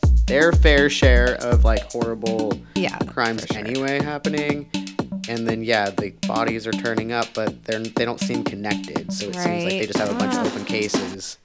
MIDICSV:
0, 0, Header, 1, 2, 480
1, 0, Start_track
1, 0, Tempo, 495868
1, 32, Time_signature, 4, 2, 24, 8
1, 10789, End_track
2, 0, Start_track
2, 0, Title_t, "Drums"
2, 31, Note_on_c, 9, 36, 104
2, 38, Note_on_c, 9, 82, 50
2, 128, Note_off_c, 9, 36, 0
2, 135, Note_off_c, 9, 82, 0
2, 162, Note_on_c, 9, 82, 33
2, 259, Note_off_c, 9, 82, 0
2, 271, Note_on_c, 9, 46, 92
2, 271, Note_on_c, 9, 64, 76
2, 368, Note_off_c, 9, 46, 0
2, 368, Note_off_c, 9, 64, 0
2, 396, Note_on_c, 9, 63, 91
2, 402, Note_on_c, 9, 82, 68
2, 493, Note_off_c, 9, 63, 0
2, 499, Note_off_c, 9, 82, 0
2, 511, Note_on_c, 9, 36, 93
2, 518, Note_on_c, 9, 82, 52
2, 608, Note_off_c, 9, 36, 0
2, 615, Note_off_c, 9, 82, 0
2, 642, Note_on_c, 9, 82, 33
2, 739, Note_off_c, 9, 82, 0
2, 751, Note_on_c, 9, 46, 91
2, 751, Note_on_c, 9, 63, 81
2, 751, Note_on_c, 9, 64, 66
2, 848, Note_off_c, 9, 46, 0
2, 848, Note_off_c, 9, 63, 0
2, 848, Note_off_c, 9, 64, 0
2, 882, Note_on_c, 9, 82, 61
2, 979, Note_off_c, 9, 82, 0
2, 991, Note_on_c, 9, 36, 101
2, 998, Note_on_c, 9, 82, 54
2, 1088, Note_off_c, 9, 36, 0
2, 1095, Note_off_c, 9, 82, 0
2, 1116, Note_on_c, 9, 64, 72
2, 1122, Note_on_c, 9, 82, 31
2, 1212, Note_off_c, 9, 64, 0
2, 1219, Note_off_c, 9, 82, 0
2, 1231, Note_on_c, 9, 46, 86
2, 1231, Note_on_c, 9, 60, 58
2, 1328, Note_off_c, 9, 46, 0
2, 1328, Note_off_c, 9, 60, 0
2, 1362, Note_on_c, 9, 82, 64
2, 1458, Note_off_c, 9, 82, 0
2, 1471, Note_on_c, 9, 36, 99
2, 1478, Note_on_c, 9, 82, 54
2, 1568, Note_off_c, 9, 36, 0
2, 1574, Note_off_c, 9, 82, 0
2, 1602, Note_on_c, 9, 82, 31
2, 1698, Note_off_c, 9, 82, 0
2, 1711, Note_on_c, 9, 46, 90
2, 1711, Note_on_c, 9, 60, 62
2, 1807, Note_off_c, 9, 46, 0
2, 1808, Note_off_c, 9, 60, 0
2, 1841, Note_on_c, 9, 82, 60
2, 1938, Note_off_c, 9, 82, 0
2, 1951, Note_on_c, 9, 36, 110
2, 1951, Note_on_c, 9, 42, 49
2, 2048, Note_off_c, 9, 36, 0
2, 2048, Note_off_c, 9, 42, 0
2, 2191, Note_on_c, 9, 46, 100
2, 2191, Note_on_c, 9, 64, 83
2, 2288, Note_off_c, 9, 46, 0
2, 2288, Note_off_c, 9, 64, 0
2, 2314, Note_on_c, 9, 63, 92
2, 2315, Note_on_c, 9, 42, 65
2, 2411, Note_off_c, 9, 63, 0
2, 2412, Note_off_c, 9, 42, 0
2, 2431, Note_on_c, 9, 36, 102
2, 2431, Note_on_c, 9, 42, 51
2, 2528, Note_off_c, 9, 36, 0
2, 2528, Note_off_c, 9, 42, 0
2, 2670, Note_on_c, 9, 63, 85
2, 2670, Note_on_c, 9, 64, 72
2, 2671, Note_on_c, 9, 46, 98
2, 2767, Note_off_c, 9, 63, 0
2, 2767, Note_off_c, 9, 64, 0
2, 2768, Note_off_c, 9, 46, 0
2, 2795, Note_on_c, 9, 42, 63
2, 2892, Note_off_c, 9, 42, 0
2, 2911, Note_on_c, 9, 36, 115
2, 2911, Note_on_c, 9, 42, 49
2, 3008, Note_off_c, 9, 36, 0
2, 3008, Note_off_c, 9, 42, 0
2, 3151, Note_on_c, 9, 46, 94
2, 3248, Note_off_c, 9, 46, 0
2, 3275, Note_on_c, 9, 42, 63
2, 3372, Note_off_c, 9, 42, 0
2, 3391, Note_on_c, 9, 36, 97
2, 3391, Note_on_c, 9, 42, 51
2, 3488, Note_off_c, 9, 36, 0
2, 3488, Note_off_c, 9, 42, 0
2, 3631, Note_on_c, 9, 46, 96
2, 3728, Note_off_c, 9, 46, 0
2, 3755, Note_on_c, 9, 42, 62
2, 3852, Note_off_c, 9, 42, 0
2, 3871, Note_on_c, 9, 36, 117
2, 3871, Note_on_c, 9, 42, 48
2, 3968, Note_off_c, 9, 36, 0
2, 3968, Note_off_c, 9, 42, 0
2, 4111, Note_on_c, 9, 46, 102
2, 4112, Note_on_c, 9, 64, 88
2, 4208, Note_off_c, 9, 46, 0
2, 4208, Note_off_c, 9, 64, 0
2, 4235, Note_on_c, 9, 42, 64
2, 4235, Note_on_c, 9, 63, 88
2, 4332, Note_off_c, 9, 42, 0
2, 4332, Note_off_c, 9, 63, 0
2, 4351, Note_on_c, 9, 36, 102
2, 4351, Note_on_c, 9, 42, 52
2, 4448, Note_off_c, 9, 36, 0
2, 4448, Note_off_c, 9, 42, 0
2, 4591, Note_on_c, 9, 46, 106
2, 4591, Note_on_c, 9, 63, 80
2, 4591, Note_on_c, 9, 64, 73
2, 4688, Note_off_c, 9, 46, 0
2, 4688, Note_off_c, 9, 63, 0
2, 4688, Note_off_c, 9, 64, 0
2, 4715, Note_on_c, 9, 42, 63
2, 4812, Note_off_c, 9, 42, 0
2, 4831, Note_on_c, 9, 36, 113
2, 4831, Note_on_c, 9, 42, 52
2, 4928, Note_off_c, 9, 36, 0
2, 4928, Note_off_c, 9, 42, 0
2, 4955, Note_on_c, 9, 64, 84
2, 5052, Note_off_c, 9, 64, 0
2, 5071, Note_on_c, 9, 46, 95
2, 5168, Note_off_c, 9, 46, 0
2, 5195, Note_on_c, 9, 42, 62
2, 5292, Note_off_c, 9, 42, 0
2, 5311, Note_on_c, 9, 36, 109
2, 5311, Note_on_c, 9, 42, 49
2, 5408, Note_off_c, 9, 36, 0
2, 5408, Note_off_c, 9, 42, 0
2, 5551, Note_on_c, 9, 46, 98
2, 5648, Note_off_c, 9, 46, 0
2, 5675, Note_on_c, 9, 42, 59
2, 5772, Note_off_c, 9, 42, 0
2, 5791, Note_on_c, 9, 36, 119
2, 5791, Note_on_c, 9, 42, 48
2, 5888, Note_off_c, 9, 36, 0
2, 5888, Note_off_c, 9, 42, 0
2, 6031, Note_on_c, 9, 46, 109
2, 6031, Note_on_c, 9, 64, 90
2, 6128, Note_off_c, 9, 46, 0
2, 6128, Note_off_c, 9, 64, 0
2, 6155, Note_on_c, 9, 42, 63
2, 6155, Note_on_c, 9, 63, 84
2, 6252, Note_off_c, 9, 42, 0
2, 6252, Note_off_c, 9, 63, 0
2, 6271, Note_on_c, 9, 36, 109
2, 6271, Note_on_c, 9, 42, 51
2, 6368, Note_off_c, 9, 36, 0
2, 6368, Note_off_c, 9, 42, 0
2, 6511, Note_on_c, 9, 46, 107
2, 6511, Note_on_c, 9, 63, 80
2, 6511, Note_on_c, 9, 64, 78
2, 6608, Note_off_c, 9, 46, 0
2, 6608, Note_off_c, 9, 63, 0
2, 6608, Note_off_c, 9, 64, 0
2, 6635, Note_on_c, 9, 42, 62
2, 6732, Note_off_c, 9, 42, 0
2, 6751, Note_on_c, 9, 36, 121
2, 6751, Note_on_c, 9, 42, 48
2, 6848, Note_off_c, 9, 36, 0
2, 6848, Note_off_c, 9, 42, 0
2, 6991, Note_on_c, 9, 46, 100
2, 7088, Note_off_c, 9, 46, 0
2, 7115, Note_on_c, 9, 42, 61
2, 7212, Note_off_c, 9, 42, 0
2, 7231, Note_on_c, 9, 36, 105
2, 7231, Note_on_c, 9, 42, 48
2, 7328, Note_off_c, 9, 36, 0
2, 7328, Note_off_c, 9, 42, 0
2, 7472, Note_on_c, 9, 46, 100
2, 7568, Note_off_c, 9, 46, 0
2, 7596, Note_on_c, 9, 42, 57
2, 7692, Note_off_c, 9, 42, 0
2, 7711, Note_on_c, 9, 36, 119
2, 7712, Note_on_c, 9, 42, 47
2, 7808, Note_off_c, 9, 36, 0
2, 7808, Note_off_c, 9, 42, 0
2, 7951, Note_on_c, 9, 46, 102
2, 7952, Note_on_c, 9, 64, 91
2, 8048, Note_off_c, 9, 46, 0
2, 8048, Note_off_c, 9, 64, 0
2, 8075, Note_on_c, 9, 63, 84
2, 8076, Note_on_c, 9, 42, 63
2, 8172, Note_off_c, 9, 42, 0
2, 8172, Note_off_c, 9, 63, 0
2, 8191, Note_on_c, 9, 36, 105
2, 8192, Note_on_c, 9, 42, 48
2, 8288, Note_off_c, 9, 36, 0
2, 8288, Note_off_c, 9, 42, 0
2, 8431, Note_on_c, 9, 46, 107
2, 8432, Note_on_c, 9, 63, 79
2, 8432, Note_on_c, 9, 64, 76
2, 8528, Note_off_c, 9, 46, 0
2, 8528, Note_off_c, 9, 63, 0
2, 8528, Note_off_c, 9, 64, 0
2, 8555, Note_on_c, 9, 42, 64
2, 8652, Note_off_c, 9, 42, 0
2, 8671, Note_on_c, 9, 36, 120
2, 8672, Note_on_c, 9, 42, 52
2, 8768, Note_off_c, 9, 36, 0
2, 8768, Note_off_c, 9, 42, 0
2, 8795, Note_on_c, 9, 64, 84
2, 8892, Note_off_c, 9, 64, 0
2, 8912, Note_on_c, 9, 46, 102
2, 9008, Note_off_c, 9, 46, 0
2, 9036, Note_on_c, 9, 42, 60
2, 9132, Note_off_c, 9, 42, 0
2, 9151, Note_on_c, 9, 36, 108
2, 9152, Note_on_c, 9, 42, 48
2, 9248, Note_off_c, 9, 36, 0
2, 9248, Note_off_c, 9, 42, 0
2, 9391, Note_on_c, 9, 46, 104
2, 9488, Note_off_c, 9, 46, 0
2, 9515, Note_on_c, 9, 42, 59
2, 9612, Note_off_c, 9, 42, 0
2, 9631, Note_on_c, 9, 36, 118
2, 9632, Note_on_c, 9, 38, 45
2, 9632, Note_on_c, 9, 42, 51
2, 9638, Note_on_c, 9, 82, 53
2, 9728, Note_off_c, 9, 36, 0
2, 9728, Note_off_c, 9, 38, 0
2, 9728, Note_off_c, 9, 42, 0
2, 9735, Note_off_c, 9, 82, 0
2, 9762, Note_on_c, 9, 82, 35
2, 9859, Note_off_c, 9, 82, 0
2, 9872, Note_on_c, 9, 46, 97
2, 9872, Note_on_c, 9, 64, 89
2, 9968, Note_off_c, 9, 46, 0
2, 9969, Note_off_c, 9, 64, 0
2, 9996, Note_on_c, 9, 42, 61
2, 9996, Note_on_c, 9, 63, 86
2, 10002, Note_on_c, 9, 82, 68
2, 10092, Note_off_c, 9, 42, 0
2, 10092, Note_off_c, 9, 63, 0
2, 10099, Note_off_c, 9, 82, 0
2, 10111, Note_on_c, 9, 36, 102
2, 10112, Note_on_c, 9, 38, 50
2, 10112, Note_on_c, 9, 42, 51
2, 10118, Note_on_c, 9, 82, 58
2, 10208, Note_off_c, 9, 36, 0
2, 10208, Note_off_c, 9, 38, 0
2, 10208, Note_off_c, 9, 42, 0
2, 10215, Note_off_c, 9, 82, 0
2, 10243, Note_on_c, 9, 82, 35
2, 10339, Note_off_c, 9, 82, 0
2, 10351, Note_on_c, 9, 46, 100
2, 10352, Note_on_c, 9, 63, 80
2, 10352, Note_on_c, 9, 64, 71
2, 10448, Note_off_c, 9, 46, 0
2, 10448, Note_off_c, 9, 63, 0
2, 10448, Note_off_c, 9, 64, 0
2, 10475, Note_on_c, 9, 42, 62
2, 10482, Note_on_c, 9, 82, 63
2, 10572, Note_off_c, 9, 42, 0
2, 10579, Note_off_c, 9, 82, 0
2, 10591, Note_on_c, 9, 36, 116
2, 10591, Note_on_c, 9, 38, 52
2, 10591, Note_on_c, 9, 42, 50
2, 10598, Note_on_c, 9, 82, 56
2, 10688, Note_off_c, 9, 36, 0
2, 10688, Note_off_c, 9, 38, 0
2, 10688, Note_off_c, 9, 42, 0
2, 10695, Note_off_c, 9, 82, 0
2, 10722, Note_on_c, 9, 82, 32
2, 10789, Note_off_c, 9, 82, 0
2, 10789, End_track
0, 0, End_of_file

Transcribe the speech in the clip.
their fair share of like horrible Yeah, crimes sure. anyway happening. And then yeah, the bodies are turning up, but they're they don't seem connected. So it seems like they just have a bunch of open cases.